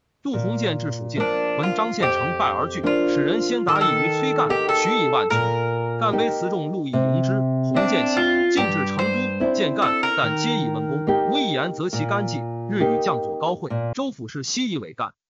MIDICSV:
0, 0, Header, 1, 3, 480
1, 0, Start_track
1, 0, Tempo, 839161
1, 185, Time_signature, 4, 2, 24, 8
1, 2101, Tempo, 818554
1, 5461, Tempo, 842697
1, 6901, Tempo, 879765
1, 7993, End_track
2, 0, Start_track
2, 0, Title_t, "Bouzouki"
2, 0, Program_c, 0, 25
2, 686, Note_on_c, 0, 62, 47
2, 926, Note_off_c, 0, 62, 0
2, 934, Note_on_c, 0, 65, 54
2, 1156, Note_off_c, 0, 65, 0
2, 1158, Note_on_c, 0, 67, 60
2, 1636, Note_off_c, 0, 67, 0
2, 1638, Note_on_c, 0, 65, 58
2, 2105, Note_off_c, 0, 65, 0
2, 2108, Note_on_c, 0, 69, 66
2, 2146, Note_off_c, 0, 69, 0
2, 2149, Note_on_c, 0, 70, 56
2, 2179, Note_off_c, 0, 70, 0
2, 2181, Note_on_c, 0, 69, 64
2, 2584, Note_off_c, 0, 69, 0
2, 2587, Note_on_c, 0, 67, 69
2, 2693, Note_off_c, 0, 67, 0
2, 2695, Note_on_c, 0, 69, 72
2, 3054, Note_off_c, 0, 69, 0
2, 3057, Note_on_c, 0, 70, 69
2, 3758, Note_off_c, 0, 70, 0
2, 4500, Note_on_c, 0, 62, 67
2, 4736, Note_on_c, 0, 65, 67
2, 4744, Note_off_c, 0, 62, 0
2, 4960, Note_off_c, 0, 65, 0
2, 4974, Note_on_c, 0, 67, 74
2, 5214, Note_off_c, 0, 67, 0
2, 5217, Note_on_c, 0, 72, 76
2, 5697, Note_off_c, 0, 72, 0
2, 5699, Note_on_c, 0, 69, 73
2, 5816, Note_off_c, 0, 69, 0
2, 5818, Note_on_c, 0, 70, 70
2, 7363, Note_off_c, 0, 70, 0
2, 7993, End_track
3, 0, Start_track
3, 0, Title_t, "Nylon-string guitar"
3, 0, Program_c, 1, 24
3, 191, Note_on_c, 1, 46, 44
3, 659, Note_off_c, 1, 46, 0
3, 664, Note_on_c, 1, 53, 33
3, 671, Note_on_c, 1, 58, 30
3, 675, Note_on_c, 1, 62, 35
3, 1050, Note_off_c, 1, 53, 0
3, 1054, Note_off_c, 1, 58, 0
3, 1056, Note_off_c, 1, 62, 0
3, 1144, Note_on_c, 1, 41, 44
3, 1609, Note_off_c, 1, 41, 0
3, 1621, Note_on_c, 1, 53, 34
3, 1623, Note_on_c, 1, 58, 32
3, 1624, Note_on_c, 1, 62, 40
3, 2003, Note_off_c, 1, 53, 0
3, 2004, Note_off_c, 1, 58, 0
3, 2005, Note_off_c, 1, 62, 0
3, 2100, Note_on_c, 1, 51, 47
3, 2567, Note_off_c, 1, 51, 0
3, 2579, Note_on_c, 1, 58, 37
3, 2582, Note_on_c, 1, 63, 32
3, 2583, Note_on_c, 1, 67, 40
3, 2963, Note_off_c, 1, 58, 0
3, 2963, Note_off_c, 1, 63, 0
3, 2965, Note_off_c, 1, 67, 0
3, 3061, Note_on_c, 1, 46, 51
3, 3528, Note_off_c, 1, 46, 0
3, 3532, Note_on_c, 1, 58, 39
3, 3539, Note_on_c, 1, 63, 36
3, 3543, Note_on_c, 1, 67, 44
3, 3921, Note_off_c, 1, 58, 0
3, 3925, Note_off_c, 1, 63, 0
3, 3928, Note_off_c, 1, 67, 0
3, 4013, Note_on_c, 1, 48, 54
3, 4479, Note_off_c, 1, 48, 0
3, 4488, Note_on_c, 1, 60, 40
3, 4493, Note_on_c, 1, 62, 38
3, 4496, Note_on_c, 1, 76, 41
3, 4876, Note_off_c, 1, 60, 0
3, 4877, Note_off_c, 1, 62, 0
3, 4880, Note_off_c, 1, 76, 0
3, 4971, Note_on_c, 1, 43, 57
3, 5446, Note_off_c, 1, 43, 0
3, 5459, Note_on_c, 1, 60, 38
3, 5461, Note_on_c, 1, 62, 36
3, 5466, Note_on_c, 1, 64, 44
3, 5843, Note_off_c, 1, 60, 0
3, 5844, Note_off_c, 1, 62, 0
3, 5847, Note_off_c, 1, 64, 0
3, 5932, Note_on_c, 1, 51, 55
3, 6400, Note_off_c, 1, 51, 0
3, 6410, Note_on_c, 1, 58, 40
3, 6413, Note_on_c, 1, 63, 37
3, 6418, Note_on_c, 1, 67, 44
3, 6801, Note_off_c, 1, 58, 0
3, 6803, Note_off_c, 1, 63, 0
3, 6806, Note_off_c, 1, 67, 0
3, 6899, Note_on_c, 1, 46, 57
3, 7370, Note_off_c, 1, 46, 0
3, 7375, Note_on_c, 1, 58, 41
3, 7378, Note_on_c, 1, 63, 37
3, 7380, Note_on_c, 1, 67, 47
3, 7764, Note_off_c, 1, 58, 0
3, 7765, Note_off_c, 1, 63, 0
3, 7765, Note_off_c, 1, 67, 0
3, 7868, Note_on_c, 1, 46, 54
3, 7993, Note_off_c, 1, 46, 0
3, 7993, End_track
0, 0, End_of_file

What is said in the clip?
杜鸿渐至蜀境，闻张献成败而惧，使人先达意于崔干，取以万全。干卑辞众路以迎之。鸿渐喜，进至成都，见干，但皆以问功，无一言则其干绩。日与将佐高会，州府事悉以委干。